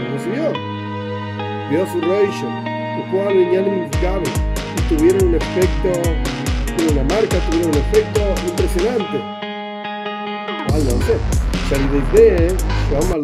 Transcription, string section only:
0, 0, Header, 1, 2, 480
1, 0, Start_track
1, 0, Key_signature, 5, "minor"
1, 0, Tempo, 422535
1, 624, Time_signature, 4, 2, 24, 8
1, 14917, End_track
2, 0, Start_track
2, 0, Title_t, "String section"
2, 0, Program_c, 0, 48
2, 0, Note_on_c, 0, 49, 72
2, 0, Note_on_c, 0, 52, 67
2, 0, Note_on_c, 0, 56, 64
2, 0, Note_on_c, 0, 63, 65
2, 0, Note_on_c, 0, 68, 80
2, 585, Note_off_c, 0, 68, 0
2, 604, Note_off_c, 0, 49, 0
2, 604, Note_off_c, 0, 52, 0
2, 624, Note_on_c, 0, 44, 72
2, 624, Note_on_c, 0, 71, 80
2, 625, Note_on_c, 0, 82, 66
2, 2498, Note_off_c, 0, 56, 0
2, 2525, Note_off_c, 0, 44, 0
2, 2525, Note_off_c, 0, 71, 0
2, 2544, Note_on_c, 0, 46, 75
2, 2544, Note_on_c, 0, 56, 65
2, 2544, Note_on_c, 0, 58, 67
2, 4418, Note_off_c, 0, 63, 0
2, 4426, Note_off_c, 0, 82, 0
2, 4444, Note_off_c, 0, 56, 0
2, 4444, Note_off_c, 0, 58, 0
2, 4445, Note_off_c, 0, 46, 0
2, 4463, Note_on_c, 0, 68, 80
2, 4463, Note_on_c, 0, 70, 69
2, 4464, Note_on_c, 0, 44, 72
2, 4464, Note_on_c, 0, 56, 68
2, 4464, Note_on_c, 0, 63, 69
2, 6364, Note_off_c, 0, 44, 0
2, 6364, Note_off_c, 0, 70, 0
2, 6384, Note_on_c, 0, 49, 75
2, 6384, Note_on_c, 0, 61, 67
2, 8284, Note_off_c, 0, 49, 0
2, 8285, Note_off_c, 0, 61, 0
2, 8303, Note_on_c, 0, 44, 79
2, 8303, Note_on_c, 0, 70, 71
2, 10178, Note_off_c, 0, 56, 0
2, 10178, Note_off_c, 0, 63, 0
2, 10178, Note_off_c, 0, 68, 0
2, 10204, Note_off_c, 0, 44, 0
2, 10204, Note_off_c, 0, 70, 0
2, 12144, Note_on_c, 0, 63, 73
2, 12145, Note_on_c, 0, 59, 79
2, 12145, Note_on_c, 0, 68, 88
2, 14917, Note_off_c, 0, 59, 0
2, 14917, Note_off_c, 0, 63, 0
2, 14917, Note_off_c, 0, 68, 0
2, 14917, End_track
0, 0, End_of_file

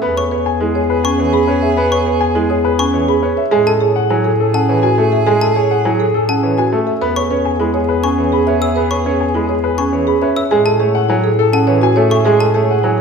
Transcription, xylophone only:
0, 0, Header, 1, 2, 480
1, 0, Start_track
1, 0, Key_signature, 4, "major"
1, 0, Tempo, 582524
1, 23, Time_signature, 3, 2, 24, 8
1, 10715, End_track
2, 0, Start_track
2, 0, Title_t, "Xylophone"
2, 0, Program_c, 0, 13
2, 144, Note_on_c, 0, 85, 65
2, 299, Note_off_c, 0, 85, 0
2, 863, Note_on_c, 0, 85, 67
2, 1019, Note_off_c, 0, 85, 0
2, 1581, Note_on_c, 0, 85, 62
2, 1738, Note_off_c, 0, 85, 0
2, 2301, Note_on_c, 0, 85, 71
2, 2458, Note_off_c, 0, 85, 0
2, 3023, Note_on_c, 0, 81, 71
2, 3179, Note_off_c, 0, 81, 0
2, 3744, Note_on_c, 0, 81, 62
2, 3899, Note_off_c, 0, 81, 0
2, 4461, Note_on_c, 0, 81, 66
2, 4618, Note_off_c, 0, 81, 0
2, 5182, Note_on_c, 0, 81, 61
2, 5339, Note_off_c, 0, 81, 0
2, 5903, Note_on_c, 0, 85, 66
2, 6059, Note_off_c, 0, 85, 0
2, 6621, Note_on_c, 0, 85, 66
2, 6778, Note_off_c, 0, 85, 0
2, 7101, Note_on_c, 0, 88, 61
2, 7258, Note_off_c, 0, 88, 0
2, 7340, Note_on_c, 0, 85, 61
2, 7498, Note_off_c, 0, 85, 0
2, 8059, Note_on_c, 0, 85, 63
2, 8217, Note_off_c, 0, 85, 0
2, 8541, Note_on_c, 0, 88, 57
2, 8698, Note_off_c, 0, 88, 0
2, 8781, Note_on_c, 0, 81, 66
2, 8938, Note_off_c, 0, 81, 0
2, 9504, Note_on_c, 0, 81, 73
2, 9659, Note_off_c, 0, 81, 0
2, 9981, Note_on_c, 0, 85, 64
2, 10138, Note_off_c, 0, 85, 0
2, 10221, Note_on_c, 0, 81, 63
2, 10378, Note_off_c, 0, 81, 0
2, 10715, End_track
0, 0, End_of_file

